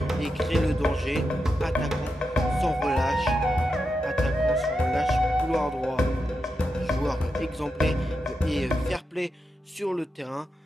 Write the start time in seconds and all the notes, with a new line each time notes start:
0.09 cowbell, djembe slap, high conga, shekere
0.25 djembe slap
0.40 bombo rim, cowbell, djembe tone, high conga
0.54 bombo low, cowbell, djembe tone, low conga, djembe bass, shekere
0.70 djembe slap, high conga
0.85 bombo rim, cowbell, djembe slap, djembe tone, shekere
1.00 djembe slap, shekere
1.15 bombo rim, bombo low, cowbell, djembe slap, djembe tone, high conga, low conga
1.30 bombo rim, cowbell, djembe tone, high conga
1.46 djembe tone, djembe bass, shekere
1.61 cowbell, djembe tone, high conga
1.75 bombo rim, djembe tone, low conga
1.91 cowbell, djembe slap, high conga, shekere
2.06 bombo rim, djembe slap
2.21 bombo rim, cowbell, high conga
2.36 G#5, bombo rim, bombo low, cowbell, djembe slap, low conga, djembe bass, shekere
2.41 F#5
2.52 high conga, djembe tone
2.67 cowbell, djembe slap, high conga
2.80 G#5, bombo rim, shekere
2.96 A#5, bombo low, cowbell, djembe slap, high conga
3.12 cowbell, high conga, djembe tone, shekere
3.26 G#5, bombo rim, djembe slap, djembe bass, low conga, shekere
3.40 F#5 G#5, cowbell, high conga
3.57 bombo low, djembe slap
3.71 C#5, bombo rim, cowbell, high conga, djembe tone, shekere
3.85 D#5, high conga
4.02 C#5, bombo rim, cowbell
4.18 bombo rim, bombo low, cowbell, djembe slap, low conga, djembe bass, shekere
4.33 D#5, high conga, djembe tone
4.49 cowbell, djembe slap, high conga
4.62 F#5, bombo rim, shekere
4.79 bombo low, cowbell, djembe slap
4.93 cowbell, high conga, djembe tone, shekere
5.09 bombo rim, djembe slap, low conga, djembe bass, shekere
5.23 cowbell, high conga
5.39 djembe slap
5.53 bombo rim, cowbell, high conga, djembe tone, shekere
5.69 high conga
5.84 bombo rim, cowbell
5.99 bombo rim, bombo low, cowbell, djembe slap, low conga, djembe bass, shekere
6.14 high conga, djembe tone
6.29 cowbell, djembe slap, high conga
6.44 bombo rim, shekere
6.59 bombo low, cowbell, djembe slap
6.74 cowbell, high conga, djembe tone, shekere
6.89 bombo rim, djembe slap, low conga, djembe bass, shekere
7.05 cowbell, high conga
7.20 bombo low, djembe slap
7.35 bombo rim, cowbell, high conga, djembe tone, shekere
7.50 high conga
7.66 bombo rim, cowbell
7.80 bombo rim, bombo low, cowbell, djembe slap, low conga, djembe bass, shekere
7.96 high conga, djembe tone
8.11 cowbell, djembe slap, high conga
8.26 bombo rim, shekere
8.41 bombo low, cowbell, djembe slap
8.56 bombo rim, cowbell, high conga, djembe tone
8.71 bombo rim, low conga, djembe bass, shekere
8.86 cowbell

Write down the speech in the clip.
et créer le danger, attaquant sans relâche, attaquant sans relâche son couloir droit. Joueur exemplaire et fair play sur le terrain,